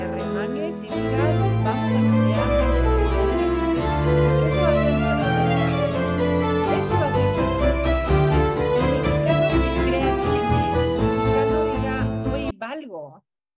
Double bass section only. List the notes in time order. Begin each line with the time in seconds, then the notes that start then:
0.91 A1
1.64 A2
2.37 B1
3.09 C2
3.80 D2
4.52 D2
5.23 E1
5.95 F1
6.66 G1
6.90 G1
7.13 G1
7.37 C2
7.60 C2
7.84 C2
8.09 D2
8.32 D2
8.56 D2
8.80 D2
9.03 D2
9.28 D2
9.52 C2
9.76 C2
10.01 C2
10.26 E1
10.50 E1
10.73 E1
10.99 A1
11.24 A1
11.50 A1
11.75 A1
11.99 A1
12.24 A1